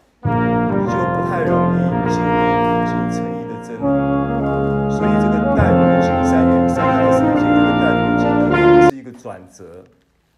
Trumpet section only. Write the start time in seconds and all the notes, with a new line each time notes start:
0.25 A#3
0.70 G3
0.86 F4
1.47 F4
1.91 A#3
2.05 A#3
3.81 G#4 F5
4.40 G#4 F5
4.99 G#4 F5
5.58 A4 F5
6.75 A4 F5
7.34 A#4 F5
8.50 A#4 F5